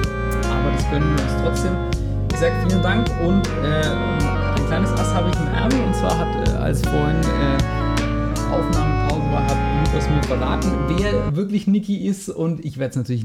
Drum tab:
HH |xxxxxx|xxxxxx|xxxxxx|xxxxxx|
CP |---x--|---x--|---x--|---x--|
BD |o-o--o|o-o---|o-o--o|o-o---|

HH |xxxxxx|
CP |---x--|
BD |o-o--o|